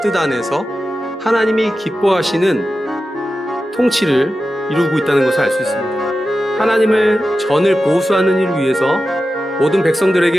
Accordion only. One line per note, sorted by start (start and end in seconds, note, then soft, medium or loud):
0.05 0.53 F#2 medium
0.38 0.51 F#3 medium
0.38 0.51 A#3 medium
0.38 0.52 C#4 medium
0.67 1.14 C#3 medium
1.00 1.13 F#3 medium
1.00 1.14 A#3 soft
1.00 1.14 C#4 medium
1.29 1.76 G#2 medium
1.62 1.75 G#3 medium
1.62 1.76 B3 medium
1.62 1.76 D#4 medium
1.92 2.38 G#2 medium
2.24 2.37 G#3 soft
2.24 2.38 B3 soft
2.24 2.38 D#4 medium
2.54 3.00 C#3 medium
2.85 2.98 G#3 medium
2.85 2.98 C#4 medium
2.85 2.99 F#4 medium
3.14 3.61 C#3 medium
3.46 3.60 G#3 medium
3.46 3.60 C#4 medium
3.46 3.60 F4 medium
3.76 4.23 F#2 medium
4.09 4.22 A#3 medium
4.09 4.23 C#4 soft
4.09 4.24 F#4 medium
4.40 4.87 C#3 medium
4.72 4.85 A#3 medium
4.72 4.86 C#4 medium
4.72 4.86 F#4 medium
5.01 5.48 C#3 medium
5.34 5.47 G#3 medium
5.34 5.48 C#4 medium
5.34 5.48 F4 medium
5.63 6.10 G#2 medium
5.97 6.10 G#3 medium
5.97 6.10 C#4 soft
5.97 6.10 F4 medium
6.25 6.72 C#3 medium
6.58 6.71 G#3 medium
6.58 6.72 C#4 soft
6.58 6.72 F4 medium
6.87 7.34 G#2 medium
7.21 7.33 G#3 medium
7.21 7.34 C#4 medium
7.21 7.34 F4 medium
7.50 7.96 C#3 medium
7.82 7.95 A#3 medium
7.82 7.95 C#4 medium
7.82 7.96 F4 medium
8.12 8.58 C#3 medium
8.43 8.56 A#3 medium
8.43 8.57 C#4 medium
8.43 8.57 F4 medium
8.73 9.19 C#3 medium
9.05 9.18 A#3 soft
9.05 9.19 C#4 soft
9.05 9.19 F4 medium
9.35 9.82 C#3 medium
9.68 9.81 A#3 soft
9.68 9.81 C#4 soft
9.68 9.82 F4 medium
9.97 10.34 D#3 medium